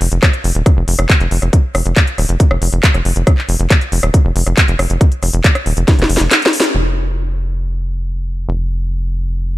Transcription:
0.01 analog synth bass F1, open hi-hat
0.12 analog synth bass F1, closed hi-hat
0.23 kick, cross-stick, clap, closed hi-hat
0.34 closed hi-hat
0.44 analog synth bass F1, open hi-hat
0.55 analog synth bass D#1, closed hi-hat
0.66 kick, cross-stick, closed hi-hat
0.77 analog synth bass F1
0.88 analog synth bass F1, open hi-hat
0.99 analog synth bass F1, cross-stick, closed hi-hat
1.10 kick, clap, closed hi-hat
1.20 analog synth bass F1, closed hi-hat
1.31 analog synth bass F1, open hi-hat
1.42 analog synth bass F1, cross-stick, closed hi-hat
1.53 kick, closed hi-hat
1.75 analog synth bass F1, cross-stick, open hi-hat
1.86 analog synth bass F1, closed hi-hat
1.96 kick, clap, closed hi-hat
2.07 closed hi-hat
2.18 analog synth bass D#1, cross-stick, open hi-hat
2.29 analog synth bass F1, closed hi-hat
2.40 kick, closed hi-hat
2.51 analog synth bass F1, cross-stick
2.62 analog synth bass F1, open hi-hat
2.73 analog synth bass F1, closed hi-hat
2.83 kick, clap, closed hi-hat
2.94 analog synth bass F1, cross-stick, closed hi-hat
3.05 analog synth bass F1, open hi-hat
3.16 analog synth bass F1, closed hi-hat
3.27 kick, cross-stick, closed hi-hat
3.38 clap
3.49 analog synth bass F1, open hi-hat
3.60 analog synth bass F1, closed hi-hat
3.70 kick, cross-stick, clap, closed hi-hat
3.81 closed hi-hat
3.92 analog synth bass F1, open hi-hat
4.03 analog synth bass D#1, cross-stick, closed hi-hat
4.14 kick, closed hi-hat
4.25 analog synth bass F1
4.36 analog synth bass F1, open hi-hat
4.47 analog synth bass F1, cross-stick, closed hi-hat
4.57 kick, clap, closed hi-hat
4.68 analog synth bass F1, closed hi-hat
4.79 analog synth bass F1, cross-stick, open hi-hat
4.90 analog synth bass F1, closed hi-hat
5.01 kick, closed hi-hat
5.12 closed hi-hat
5.23 analog synth bass F1, cross-stick, open hi-hat
5.33 analog synth bass F1, closed hi-hat
5.44 kick, clap, closed hi-hat
5.55 cross-stick, closed hi-hat
5.66 analog synth bass D#1, open hi-hat
5.77 analog synth bass F1, closed hi-hat
5.88 kick, snare, closed hi-hat
5.99 analog synth bass F1, snare, closed hi-hat
6.10 analog synth bass F1, open hi-hat
6.17 analog synth bass F1, snare, closed hi-hat
6.31 snare, clap, closed hi-hat
6.42 snare, closed hi-hat
6.53 open hi-hat
6.60 snare, closed hi-hat
6.75 analog synth bass F1
8.49 analog synth bass F1

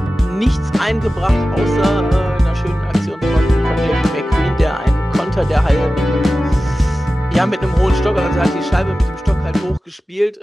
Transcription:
Already playing: fingered electric bass F#2, woodwind section D3 B3 F#4 A4
0.06 low conga
0.19 kick, closed hi-hat, muted conga, high conga
0.33 muted conga
0.46 fingered electric bass D2, kick, closed hi-hat, high conga
0.73 snare, clap, closed hi-hat, muted conga, high conga
0.88 fingered electric bass D2, muted conga
1.01 fingered electric bass E1, open hi-hat, low conga
1.16 fingered electric bass F#1
1.29 fingered electric bass G1, woodwind section F3 A#3 G4, analog polysynth A#3 D4 F4 A4, kick, closed hi-hat, muted conga
1.43 muted conga
1.56 fingered electric bass G1, analog polysynth A#3 D4 F4 A4, closed hi-hat, high conga
1.84 fingered electric bass A1, snare, clap, closed hi-hat, muted conga, high conga
2.11 fingered electric bass G1, kick, closed hi-hat, high conga, low conga
2.26 low conga
2.39 fingered electric bass A1, kick, closed hi-hat, high conga
2.53 muted conga
2.67 fingered electric bass G1, closed hi-hat, high conga
2.94 fingered electric bass G2, snare, clap, closed hi-hat, muted conga, high conga
3.09 muted conga
3.21 fingered electric bass A1, woodwind section C3 G4 B4, analog polysynth C4 E4 G4 B4, open hi-hat, low conga
3.36 fingered electric bass G1, kick
3.50 fingered electric bass A1, kick, closed hi-hat
3.63 horn section B3 E4 G4 B4, muted conga
3.77 analog polysynth B3 E4 G4 B4, closed hi-hat, high conga
3.83 analog polysynth C4
3.91 fingered electric bass B1, horn section B3 E4 G4 B4
4.05 snare, clap, closed hi-hat, muted conga, high conga
4.32 fingered electric bass C2, horn section B3 E4 G4 B4, kick, closed hi-hat, high conga, low conga
4.46 low conga
4.59 kick, closed hi-hat, high conga
4.73 muted conga
4.87 fingered electric bass A1, kick, closed hi-hat, high conga
5.14 snare, clap, closed hi-hat, muted conga, high conga
5.28 fingered electric bass A1, muted conga
5.42 fingered electric bass G1, open hi-hat, low conga
5.57 fingered electric bass A1, kick
5.69 fingered electric bass B1, woodwind section D3 B3, analog polysynth C#4 D4 F#4 A4, kick, closed hi-hat, muted conga
5.84 muted conga
5.97 fingered electric bass B1, analog polysynth C#4 D4 F#4 B4, closed hi-hat, high conga
6.25 fingered electric bass D2, snare, clap, closed hi-hat, high conga
6.52 fingered electric bass B1, kick, closed hi-hat, high conga, low conga
6.66 low conga
6.79 fingered electric bass D2, kick, closed hi-hat, high conga
6.93 muted conga
7.07 fingered electric bass B1, closed hi-hat, high conga
7.34 fingered electric bass B2, snare, clap, closed hi-hat, muted conga, high conga
7.48 muted conga
7.61 fingered electric bass B1, open hi-hat, low conga
7.77 fingered electric bass A1, kick
7.89 fingered electric bass B1, analog polysynth C#4 D4 F#4 A4, kick, closed hi-hat, muted conga
8.17 analog polysynth C#4 D4 F#4 A4, closed hi-hat, high conga
8.32 fingered electric bass D2
8.45 snare, clap, closed hi-hat, high conga
8.60 muted conga
8.72 fingered electric bass F#2, kick, closed hi-hat, high conga, low conga
8.87 low conga
9.00 kick, closed hi-hat, high conga
9.14 muted conga
9.27 fingered electric bass D2, kick, closed hi-hat, high conga
9.54 snare, clap, closed hi-hat, muted conga, high conga
9.69 fingered electric bass D2, muted conga

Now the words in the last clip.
nichts eingebracht, außer äh, einer schönen Aktion von, von Jamie McQueen, der einen Konter der Haie mit einem ja, mit einem hohen Stock, also hat die Scheibe mit dem Stock halt hoch gespielt,